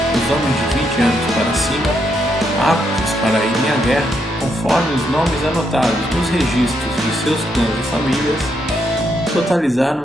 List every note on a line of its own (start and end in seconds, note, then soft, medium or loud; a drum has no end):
0.00 0.38 E1 medium
0.00 0.14 E3 medium
0.00 0.42 E3 medium
0.00 0.14 G#3 medium
0.00 1.82 G#3 medium
0.00 0.29 G#3 medium
0.00 0.14 B3 loud
0.00 1.82 B3 medium
0.00 0.28 B3 medium
0.00 0.14 E4 loud
0.00 1.82 E4 medium
0.00 0.27 E4 medium
0.00 0.11 B4 medium
0.00 1.82 B4 medium
0.00 0.16 E5 loud
0.14 0.43 E3 medium
0.14 0.44 G#3 loud
0.14 0.44 B3 loud
0.14 0.45 E4 loud
0.14 0.68 G#4 medium
0.14 0.70 C#5 medium
0.14 snare loud
0.14 open hi-hat medium
0.29 0.43 G#3 medium
0.29 0.43 B3 medium
0.29 0.43 E4 medium
0.43 0.68 E2 medium
0.43 0.86 E3 medium
0.43 0.59 G#3 medium
0.43 0.58 B3 medium
0.43 0.57 E4 medium
0.43 muted distorted electric guitar stroke medium
0.43 open hi-hat medium
0.57 0.86 G#3 medium
0.57 0.84 B3 medium
0.57 0.84 E4 medium
0.71 0.84 E1 medium
0.71 0.99 E3 medium
0.71 0.99 G#3 loud
0.71 0.99 B3 loud
0.71 1.00 E4 loud
0.71 0.98 G#4 medium
0.71 1.00 C#5 loud
0.71 kick loud
0.71 open hi-hat medium
0.85 0.99 G#3 medium
0.85 1.00 B3 medium
0.85 1.00 E4 medium
0.99 1.50 E2 medium
0.99 1.26 E3 medium
0.99 1.27 G#3 medium
0.99 1.28 B3 medium
0.99 1.28 E4 medium
0.99 1.26 F#4 medium
0.99 1.28 B4 medium
0.99 open hi-hat medium
1.13 1.28 G#3 medium
1.13 1.29 B3 medium
1.13 1.29 E4 medium
1.27 1.55 E3 medium
1.27 1.43 G#3 medium
1.27 1.42 B3 loud
1.27 1.41 E4 loud
1.27 1.67 G#4 medium
1.27 snare loud
1.27 open hi-hat medium
1.31 1.69 E4 medium
1.42 1.56 G#3 medium
1.42 1.57 B3 medium
1.42 1.57 E4 medium
1.56 1.69 E1 medium
1.56 1.83 E3 medium
1.56 1.71 G#3 medium
1.56 1.70 B3 medium
1.56 1.69 E4 medium
1.56 kick medium
1.56 open hi-hat medium
1.70 1.83 D2 medium
1.70 1.84 G#3 medium
1.70 1.83 B3 medium
1.70 1.83 E4 medium
1.85 2.10 G1 loud
1.85 2.27 G2 medium
1.85 2.11 D3 medium
1.85 2.12 G3 loud
1.85 2.98 G3 medium
1.85 2.13 B3 medium
1.85 2.98 B3 medium
1.85 2.98 D4 medium
1.85 2.13 D4 medium
1.85 2.98 B4 medium
1.85 2.40 B4 medium
1.85 2.42 E5 medium
1.85 kick loud
1.85 open hi-hat medium
2.00 2.13 G3 medium
2.00 2.13 B3 medium
2.00 2.14 D4 medium
2.12 2.26 G1 medium
2.12 2.40 G2 medium
2.12 2.27 D3 medium
2.12 2.27 G3 medium
2.12 2.26 B3 medium
2.12 2.26 D4 medium
2.12 open hi-hat medium
2.27 2.66 G1 medium
2.27 2.85 G2 medium
2.27 2.68 D3 medium
2.27 2.56 G3 medium
2.27 2.55 B3 medium
2.27 2.55 D4 medium
2.41 2.97 G2 loud
2.41 2.69 D3 loud
2.41 2.70 G3 medium
2.41 2.70 B3 loud
2.41 2.70 D4 loud
2.41 2.69 B4 medium
2.41 2.71 D5 medium
2.41 snare loud
2.41 open hi-hat medium
2.56 2.68 G3 medium
2.56 2.68 B3 medium
2.56 2.69 D4 medium
2.69 2.97 G2 medium
2.69 2.96 G2 medium
2.69 2.97 D3 medium
2.69 2.84 G3 medium
2.69 2.83 B3 medium
2.69 2.82 D4 medium
2.69 3.80 A4 medium
2.69 3.81 C#5 medium
2.69 muted distorted electric guitar stroke medium
2.69 open hi-hat medium
2.83 2.97 G3 medium
2.83 2.96 B3 medium
2.83 2.96 D4 medium
2.96 3.11 A1 medium
2.96 3.40 A2 medium
2.96 3.25 E3 medium
2.96 4.11 A3 medium
2.96 3.11 A3 medium
2.96 4.10 C#4 medium
2.96 3.11 C#4 loud
2.96 4.10 E4 medium
2.96 3.10 E4 medium
2.96 4.10 C#5 medium
2.96 kick loud
2.96 open hi-hat medium
3.11 3.26 A3 medium
3.11 3.26 C#4 medium
3.11 3.26 E4 medium
3.26 3.77 A2 medium
3.26 3.55 A2 medium
3.26 3.54 E3 medium
3.26 3.54 A3 medium
3.26 3.54 C#4 medium
3.26 3.55 E4 medium
3.26 open hi-hat medium
3.42 3.56 A3 medium
3.42 3.57 C#4 medium
3.42 3.56 E4 medium
3.54 3.98 A2 loud
3.54 3.82 E3 loud
3.54 3.69 A3 medium
3.54 3.69 C#4 loud
3.54 3.67 E4 loud
3.54 snare loud
3.54 open hi-hat medium
3.68 3.83 A3 medium
3.68 3.84 C#4 medium
3.68 3.84 E4 medium
3.83 3.96 A1 medium
3.83 4.10 A2 medium
3.83 4.10 E3 medium
3.83 3.99 A3 medium
3.83 3.98 C#4 medium
3.83 3.97 E4 medium
3.83 kick medium
3.83 open hi-hat medium
3.98 4.11 C#2 medium
3.98 4.11 A3 medium
3.98 4.11 C#4 medium
3.98 4.11 E4 medium
4.12 4.39 A1 medium
4.12 4.40 A2 medium
4.12 4.40 E3 medium
4.12 4.40 A3 medium
4.12 4.69 A3 medium
4.12 4.69 C#4 medium
4.12 4.69 E4 medium
4.12 4.69 C#5 medium
4.12 kick loud
4.12 closed hi-hat medium
4.40 4.68 A1 medium
4.40 4.64 A2 medium
4.40 4.64 E3 medium
4.40 closed hi-hat medium
4.69 5.22 D2 medium
4.69 5.25 D3 medium
4.69 5.25 A3 medium
4.69 5.26 D4 loud
4.69 5.26 D4 medium
4.69 5.26 A4 medium
4.69 5.26 D5 medium
4.69 snare loud
4.69 closed hi-hat medium
4.97 closed hi-hat medium
5.26 5.53 G1 medium
5.26 5.54 G2 medium
5.26 5.54 D3 medium
5.26 5.55 G3 medium
5.26 7.52 C#4 medium
5.26 7.53 E4 medium
5.26 7.53 A4 medium
5.26 7.52 E5 medium
5.26 kick loud
5.26 closed hi-hat medium
5.54 5.82 A1 medium
5.54 5.78 A2 medium
5.54 5.78 E3 medium
5.54 closed hi-hat medium
5.83 6.10 C2 medium
5.83 6.11 C3 medium
5.83 6.12 G3 medium
5.83 6.12 C4 loud
5.83 snare loud
5.83 closed hi-hat medium
6.11 6.39 E2 medium
6.11 6.40 E3 medium
6.11 6.40 B3 medium
6.11 6.40 E4 medium
6.11 kick loud
6.11 closed hi-hat medium
6.40 6.67 G1 medium
6.40 6.68 G2 medium
6.40 6.69 D3 medium
6.40 6.69 G3 medium
6.40 kick medium
6.40 closed hi-hat medium
6.69 6.95 C2 medium
6.69 6.97 C3 medium
6.69 6.97 G3 medium
6.69 6.97 C4 medium
6.69 closed hi-hat medium
6.97 7.51 A1 medium
6.97 7.55 A2 medium
6.97 7.55 E3 medium
6.97 7.55 A3 loud
6.97 snare loud
6.97 closed hi-hat medium
7.26 closed hi-hat medium
7.55 8.08 C2 medium
7.55 8.11 C3 medium
7.55 8.12 G3 medium
7.55 8.11 C4 medium
7.55 8.12 C4 medium
7.55 8.12 G4 medium
7.55 8.11 C5 medium
7.55 kick loud
7.55 closed hi-hat medium
7.84 closed hi-hat medium
8.10 8.38 A1 medium
8.10 8.39 A2 medium
8.10 8.40 E3 medium
8.10 8.68 A3 medium
8.10 8.40 A3 medium
8.10 8.68 C#4 medium
8.10 8.68 E4 medium
8.10 8.67 C#5 medium
8.10 snare loud
8.10 closed hi-hat medium
8.40 8.67 C2 medium
8.40 8.68 C3 medium
8.40 8.68 G3 medium
8.40 8.69 C4 loud
8.40 kick loud
8.40 closed hi-hat medium
8.68 8.94 A1 medium
8.68 8.96 A2 medium
8.68 8.96 D3 medium
8.68 8.97 E3 medium
8.68 8.97 A3 medium
8.68 9.27 E5 medium
8.68 kick medium
8.68 crash medium
8.97 9.23 A1 medium
8.97 9.24 A2 medium
8.97 9.24 D3 medium
8.97 9.24 E3 medium
8.97 closed hi-hat medium
9.27 9.52 A2 medium
9.27 9.53 D3 medium
9.27 9.53 E3 medium
9.27 9.53 D5 medium
9.27 snare loud
9.27 closed hi-hat medium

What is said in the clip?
os homens de 20 anos para cima, aptos para irem à guerra, conforme os nomes anotados nos registros de seus clãs e famílias, totalizaram